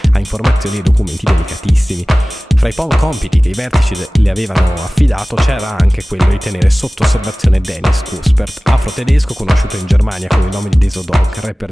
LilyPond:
\new DrumStaff \with { instrumentName = "Drums" } \drummode { \time 4/4 \tempo 4 = 146 <hh bd>16 hh16 hho16 hh16 <hc hh bd>16 hh16 hho16 hh16 <hh bd>16 hh16 hho16 hh16 <hc hh bd>16 hh16 hho16 hh16 | <hh bd>16 hh16 hho16 hh16 <hc hh bd>16 hh16 hho16 hh16 <hh bd>16 hh16 hho16 hh16 <hc hh bd>16 hh16 hho16 hh16 | <hh bd>16 hh16 hho16 hh16 <hc hh bd>16 hh16 hho16 hh16 <hh bd>16 hh16 hho16 hh16 <hc hh bd>16 hh16 hho16 hh16 | <hh bd>16 hh16 hho16 hh16 <hc hh bd>16 hh16 hho16 hh16 <hh bd>16 hh16 hho16 hh16 <hc hh bd>16 hh16 hho16 hh16 |
<hh bd>16 hh16 hho16 hh16 <hc hh bd>16 hh16 hho16 hh16 <hh bd>16 hh16 hho16 hh16 <hc hh bd>16 hh16 hho16 hh16 | <hh bd>16 hh16 hho16 hh16 <hc hh bd>16 hh16 hho16 hh16 <hh bd>16 hh16 hho16 hh16 <hc hh bd>16 hh16 hho16 hh16 | <hh bd>16 hh16 hho16 hh16 <hc hh bd>16 hh16 hho16 hh16 <hh bd>16 hh16 hho16 hh16 <hc hh bd>16 hh16 hho16 hh16 | }